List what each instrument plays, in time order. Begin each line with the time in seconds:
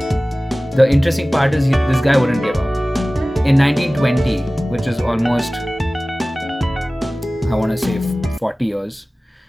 Already playing: pedal steel guitar E4 A4 C#5 F#5, steel-string acoustic guitar A4
0.00 steel-string acoustic guitar E4
0.10 upright bass A1, steel-string acoustic guitar A2 A4, kick, closed hi-hat
0.31 steel-string acoustic guitar E4, closed hi-hat
0.51 steel-string acoustic guitar E3, snare, closed hi-hat
0.72 steel-string acoustic guitar C#4, closed hi-hat
0.92 upright bass E2, steel-string acoustic guitar A2, kick, closed hi-hat
1.13 steel-string acoustic guitar A4, closed hi-hat
1.33 steel-string acoustic guitar B2, snare, closed hi-hat
1.53 steel-string acoustic guitar C#3, kick, closed hi-hat
1.73 upright bass D2, steel-string acoustic guitar D3 F#4, pedal steel guitar E4 F#4 A4 C#5 D5, kick, closed hi-hat
1.93 steel-string acoustic guitar D4, pedal steel guitar F#4 D5, closed hi-hat
1.99 pedal steel guitar F#4
2.13 steel-string acoustic guitar F#3, pedal steel guitar D4 B4, snare, closed hi-hat
2.34 steel-string acoustic guitar A3, closed hi-hat
2.43 pedal steel guitar E4 C#5
2.54 upright bass A1, steel-string acoustic guitar A2, pedal steel guitar F#4 D5, kick, closed hi-hat
2.75 steel-string acoustic guitar F#4, closed hi-hat
2.95 steel-string acoustic guitar F#3, snare, closed hi-hat
3.16 steel-string acoustic guitar D4, resonator guitar played with a steel bar E4, kick, closed hi-hat
3.35 upright bass D2, steel-string acoustic guitar D3 F#4, resonator guitar played with a steel bar A4, kick, closed hi-hat
3.57 steel-string acoustic guitar D4, closed hi-hat
3.76 steel-string acoustic guitar F#3, resonator guitar played with a steel bar C5, snare, closed hi-hat
3.97 steel-string acoustic guitar A3, resonator guitar played with a steel bar D5, closed hi-hat
4.17 upright bass A1, steel-string acoustic guitar A2, resonator guitar played with a steel bar A4, kick, snare, closed hi-hat
4.27 snare
4.37 steel-string acoustic guitar F#4, closed hi-hat
4.47 high tom
4.58 steel-string acoustic guitar F#3, closed hi-hat, mid tom
4.78 steel-string acoustic guitar D4, closed hi-hat, floor tom
4.88 floor tom
4.99 upright bass A1, steel-string acoustic guitar A2, pedal steel guitar F#4 A4 D5, kick, closed hi-hat
5.19 pedal steel guitar C#5, closed hi-hat
5.24 pedal steel guitar E4 F#5
5.38 steel-string acoustic guitar E3, pedal steel guitar A5, snare, closed hi-hat
5.53 pedal steel guitar F#5
5.60 steel-string acoustic guitar A4, closed hi-hat
5.67 pedal steel guitar F#5
5.80 upright bass E2, steel-string acoustic guitar A2 E4, pedal steel guitar A5, kick, closed hi-hat
5.95 pedal steel guitar F#5
6.00 closed hi-hat
6.09 pedal steel guitar F#5
6.20 steel-string acoustic guitar E3, pedal steel guitar A5, snare, closed hi-hat
6.36 pedal steel guitar F#5
6.40 steel-string acoustic guitar C#4, closed hi-hat
6.49 pedal steel guitar F#5
6.61 upright bass E1, steel-string acoustic guitar E3, pedal steel guitar E4 A4 C#5 B5, kick, closed hi-hat
6.76 pedal steel guitar F#5
6.81 pedal steel guitar G#4, closed hi-hat
6.88 pedal steel guitar B4 E5
7.01 upright bass A1, steel-string acoustic guitar B3, snare, closed hi-hat
7.22 steel-string acoustic guitar G#4, closed hi-hat
7.42 upright bass B1, steel-string acoustic guitar B2 G#4, kick, closed hi-hat
7.62 closed hi-hat
7.82 upright bass C#2, steel-string acoustic guitar F#3, snare, closed hi-hat
8.03 steel-string acoustic guitar E3, closed hi-hat
8.24 upright bass D2, steel-string acoustic guitar D3, pedal steel guitar E4 G#4 D5, kick, closed hi-hat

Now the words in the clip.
The interesting part is he, this guy wouldn't give up. In 1920, which is almost, I want to say, 40 years,